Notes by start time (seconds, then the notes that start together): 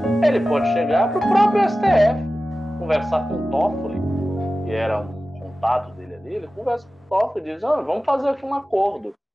0.04 A#2 G#4 C#5
0.46 D#5
0.60 F5
0.91 F#5
1.21 G#3 A#3 C#4 G#5
1.86 D#2 C#5 F#5
2.92 G#5
3.12 F#5
3.30 F#3 C#4 D#4 F4 D#5
3.73 C#5
3.94 F#2
4.03 C#3
4.11 C#4
4.20 F#4
4.29 A#4
4.36 F5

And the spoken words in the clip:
ele pode chegar para o próprio STF, conversar com o Toffoli, que era um contato dele ali, ele conversa com o Toffoli e diz, ah, vamos fazer aqui um acordo.